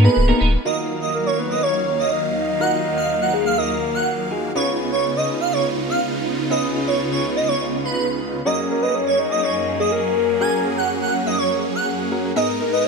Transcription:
Already playing: G#3 A#3 B3
0.04 A#3 B3 D#4 G#4 A#4 B4, muted clean electric guitar stroke
0.16 C#1, muted clean electric guitar stroke
0.28 A#3 B3 D#4 G#4 A#4
0.40 D1 B3 D#4 A#4
0.53 muted clean electric guitar stroke
0.65 D#2 D#3 F#3 A#3 D#4 F4 F#4 A#4 D#5 F5
1.02 D#5
1.14 A#4
1.26 C#5
1.39 B4
1.50 D#5
1.63 C#5
1.99 D#5
2.12 D#5
2.60 D#4 F4 F#4 A#4 F#5
2.97 F5
3.21 F#5
3.34 G#4
3.46 F5
3.58 A#4 D#5
3.94 F#5
4.31 D#4 F4 F#4 G#4
4.55 C#2 C#3 B3 C#4 D#4 F4 G#4 B4 C#5
4.92 C#5
5.16 D#5
5.41 F5
5.53 C#5
5.90 F5
6.50 C#4 F4 G#4 B4 D#5
6.87 C#5
7.12 C#5
7.36 D#5
7.48 C#5
7.85 B4
8.45 F#2 F#3 A#3 C#4 F#4 G#4 A#4 D#5
8.70 A#4
8.82 B4 D#5
8.94 C#5
9.07 C#5
9.19 D#5
9.31 D#5
9.43 C#5
9.80 G#4 D#5
9.92 A#4
10.16 A#4
10.40 C#4 F#4 G#4 A#4 G#5
10.77 F#5
11.02 F#5
11.26 D#5
11.38 C#5
11.75 F#5
12.11 C#4 F#4 G#4 A#4
12.36 G#2 G#3 B3 D#4 G#4 A#4 D#5
12.60 A#4
12.73 B4 D#5

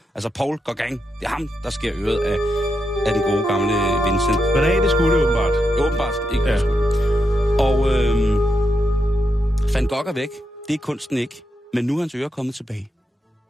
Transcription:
0.56 G#1 D5 D6
2.04 G#4
2.95 G4
3.43 G#1 F4
4.38 A#4
6.32 G#1 G#4

